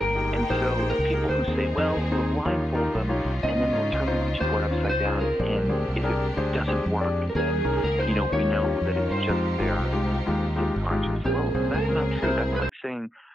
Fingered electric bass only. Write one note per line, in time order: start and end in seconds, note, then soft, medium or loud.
0.01 0.43 G1 medium
0.50 0.92 A#1 medium
0.99 1.24 C#2 medium
1.29 1.45 D2 medium
1.48 1.73 D#2 medium
1.78 1.94 F2 medium
1.97 2.38 D#2 medium
2.46 2.87 D#2 medium
2.95 3.20 B1 medium
3.25 3.41 C2 medium
3.44 3.69 C#2 loud
3.73 3.89 G#2 medium
3.93 4.34 C#2 medium
4.41 4.90 D#2 medium
4.90 5.31 C#2 medium
5.40 5.69 A#1 medium
5.69 5.85 D2 medium
5.88 6.30 C2 medium
6.37 6.79 D2 medium
6.86 7.27 F2 medium
7.35 7.60 D#2 loud
7.65 7.81 C2 medium
7.84 8.25 C#2 medium
8.32 8.74 D#2 medium
8.81 9.07 F2 medium
9.11 9.27 G2 medium
9.29 9.55 F2 loud
9.60 9.76 G#1 medium
9.79 10.20 C2 medium
10.28 10.69 D#2 medium
10.76 11.02 G#1 medium
11.06 11.22 A1 medium
11.25 11.51 A#1 medium
11.54 11.71 C2 medium
11.74 12.16 C#2 medium
12.23 12.69 C2 medium